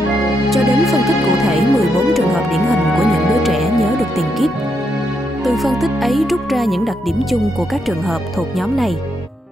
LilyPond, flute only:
\new Staff \with { instrumentName = "Flute" } { \time 3/4 \key fis \major \tempo 4 = 79 eis''8 r2 r8 | fis''2 fis''4 | gis''4 ais''8 gis''8 cis'''8 b''8 | r2. | }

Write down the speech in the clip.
cho đến phân tích cụ thể 14 trường hợp điển hình của những đứa trẻ nhớ được tiền kiếp. Từ phân tích ấy rút ra những đặc điểm chung của các trường hợp thuộc nhóm này.